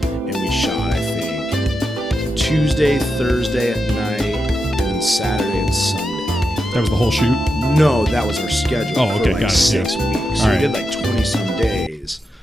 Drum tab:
HH |x-xxxxoxx-xxxxox|x-xxx-oxxxxxxxox|xxxxx-oxx-xxx-ox|x-xxxxoxxxxxxxox|
SD |----o-o---o-o---|----o-----o-o---|----o-o---o-o---|----o-----o-o---|
BD |o-----o----o--o-|o-o---o---o---o-|o-----o----o--o-|--o---o---o---o-|

HH |xxxxx-oxxxxxxxox|
SD |----o-o---o-o---|
BD |o-----o----o--o-|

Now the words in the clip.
and we shot I think Tuesday, Thursday at night, and then Saturday and Sunday. That was the whole shoot. No, that was our schedule Oh, for like six weeks. So All we right. did like twenty some days,